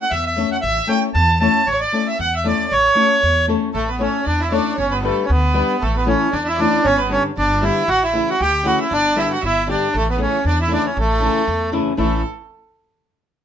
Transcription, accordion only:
0.01 F#5
0.10 E5
0.26 E5
0.52 F#5
0.61 E5
0.88 G5
1.14 A5
1.40 A5
1.66 C#5
1.80 D5
2.07 E5
2.20 F#5
2.36 E5
2.48 D5
2.72 C#5
3.75 A3
3.90 B3
4.01 C#4
4.27 D4
4.40 E4
4.52 D4
4.79 C#4
4.91 B3
5.05 A3
5.24 C#4
5.29 B3
5.81 A3
5.96 B3
6.07 C#4
6.32 D4
6.48 E4
6.59 D4
6.85 C#4
7.00 B3
7.12 C#4
7.38 D4
7.63 E4
7.89 F#4
8.04 E4
8.30 F#4
8.41 G4
8.67 F#4
8.82 E4
8.93 D4
9.18 E4
9.31 F#4
9.45 E4
9.71 D4
9.96 A3
10.09 B3
10.22 C#4
10.46 D4
10.61 E4
10.73 D4
10.86 C#4
10.99 A3
11.98 A3

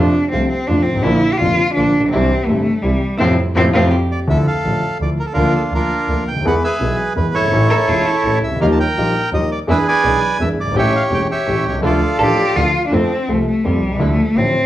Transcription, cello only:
Already playing: D4
0.31 C4
0.49 C4
0.67 D4
0.83 C4
1.03 E4
1.33 G4
1.37 F4
1.74 D4
2.09 C4
2.46 A3
2.82 G3
3.19 C4
3.57 C4
3.75 C4
7.70 A4
7.89 F4
8.07 E4
12.20 G4
12.56 F4
12.87 D4
12.94 C4
13.29 A3
13.47 A3
13.65 G3
14.00 A3
14.38 C4

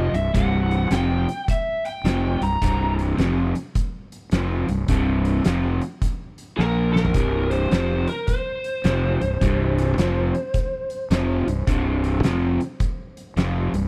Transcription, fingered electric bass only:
Already playing: F1
0.13 C1
0.34 C1
0.91 F1
2.04 F1
2.41 C1
2.62 C1
3.18 F1
4.32 F1
4.69 C1
4.88 C1
5.46 F1
6.58 A#1
7.15 C1
7.72 F1
8.84 F1
9.22 C1
9.41 C1
9.97 F1
11.10 F1
11.47 C1
11.68 C1
12.23 F1
13.36 F1
13.73 C1

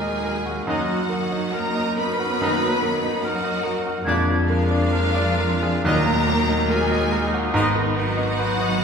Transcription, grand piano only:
Already playing: D#2 A#2 A#3 D#4 F#4 A#4
0.00 D#5
0.24 A#4
0.46 F#4
0.67 F#2
0.88 F#3
1.09 A#3
1.32 D#4
1.53 A#4
1.75 D#5
1.97 A#4
2.19 F#4
2.41 F#2
2.63 F#3
2.82 A#3
3.03 D#4
3.24 A#4
3.44 D#5
3.63 A#4
3.86 F#4
4.07 F2
4.28 F3
4.49 A#3
4.71 D4
4.92 A#4
5.14 D5
5.39 A#4
5.62 G#4
5.85 D#2
6.07 A#2
6.27 A#3
6.49 D#4
6.70 A#4
6.91 D#5
7.12 A#4
7.34 F#4
7.54 G#2
7.76 D#3
7.96 B3
8.17 D#4
8.39 B4
8.61 D#5

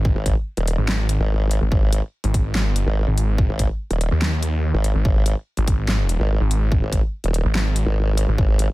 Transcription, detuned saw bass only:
Already playing: G#1
0.78 G#1
1.61 G#1
2.24 G#1
2.67 G1
3.07 G#1
4.11 D#2
4.95 G#1
5.57 G#1
6.41 G#1
7.45 G#1
8.28 G#1

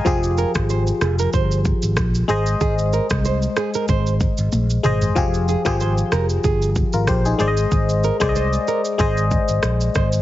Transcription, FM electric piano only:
Already playing: D#5 G#5
0.05 F3 F4 G4 G#4
2.28 G#3 G#4 C5 D#5
4.83 G#3 G#4 C5 D#5
5.15 F3 F4 G4 G#4
5.65 F3 F4 G4 G#4
6.94 F4 A#4
7.08 G4 C5
7.25 D#4 G#4
7.39 G#3 G#4 C5 D5
7.48 D#5
8.20 G#3 G#4 C5 D5
8.29 D#5
8.98 G#3 G#4 C5 D#5

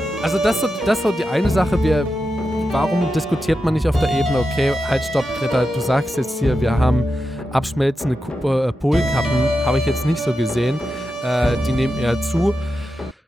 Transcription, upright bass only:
1.45 D2
1.76 D2
3.48 G1
3.64 A1
3.81 C#2
3.96 D2
6.46 D2
6.76 D2
8.94 D2
11.44 D2
11.74 D2

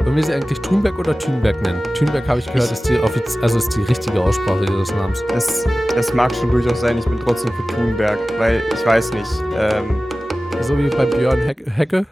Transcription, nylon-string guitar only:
0.23 F#3 A#3 D#4 F#4
0.64 F#3 A#3 D#4 F#4
1.05 F#3 A#3 D#4 F#4
1.23 F#3 A#3 D#4 F#4
1.64 F#3 A#3 D#4 F#4
2.06 F#3 A#3 D#4 F#4
2.46 F#3 A#3 D#4 F#4
2.65 F#3 A#3 D#4 F#4
3.06 F#3 A#3 D#4 F#4
3.47 F#3 A#3 D#4 F#4
3.88 F#3 A#3 D#4 F#4
4.07 F#3 A#3 D#4 F#4
4.47 F3 A#3 C#4 F4
4.88 F3 A#3 C#4 F4
5.28 F3 A#3 C#4 F4
5.47 F3 A#3 C#4 F4
5.89 F#3 A#3 D#4 F#4
6.29 F#3 A#3 D#4 F#4
6.69 F#3 A#3 D#4 F#4
6.88 F#3 A#3 D#4 F#4
7.29 F3 A#3 C#4 F4
7.70 F3 A#3 C#4 F4
8.10 F3 A#3 C#4 F4
8.29 F3 A#3 C#4 F4
8.70 F#3 A#3 D#4 F#4
9.12 F#3 A#3 D#4 F#4
9.51 F#3 A#3 D#4 F#4
9.69 F#3 A#3 D#4 F#4
10.10 F3 A#3 C#4 F4
10.51 F3 A#3 C#4 F4
10.92 F3 A#3 C#4 F4
11.10 F3 A#3 C#4 F4

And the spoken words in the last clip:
Wollen wir sie eigentlich Thunberg oder Thunberg nennen? Thunberg habe ich gehört, Ich- ist die also ist die richtige Aussprache ihres Namens. Das, das mag schon durchaus sein, ich bin trotzdem für Thunberg, weil ich weiß nicht. Ähm, So wie bei Björn Heck Hecke.